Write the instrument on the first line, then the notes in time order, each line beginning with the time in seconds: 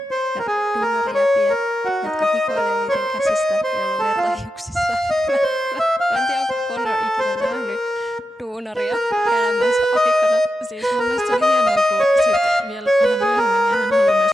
bandoneon
0.11 C5
0.39 A#4
0.47 G#4
0.82 A#4
1.07 C5
1.15 C#5
1.50 A#4
1.85 F#4
2.05 D#4
2.21 D#5
2.48 C5
2.56 A#4
2.89 C5 C#5
3.19 C#5
3.26 D#5
3.64 C5
3.99 A4
4.18 F4
4.76 F5
5.10 D#5
5.28 C#5
5.43 C5
5.79 E5
6.00 F5
6.15 G5
6.50 C5
6.77 A#4
6.85 A4
7.19 C5
7.36 C5
7.41 C5 C#5
7.52 A#4
8.76 B4
8.93 A#4
9.11 G#4
9.26 A#4
9.61 B4
9.96 D#5
10.83 B4
10.99 A#4
11.18 G#4
11.32 B4
11.42 D#5
11.66 F5
11.76 D#5
12.00 C#5
12.19 D#5
12.33 F5
12.87 C#5
13.03 B4
13.21 G#4
13.38 A#4
13.72 B4
13.91 C#5
14.08 D#5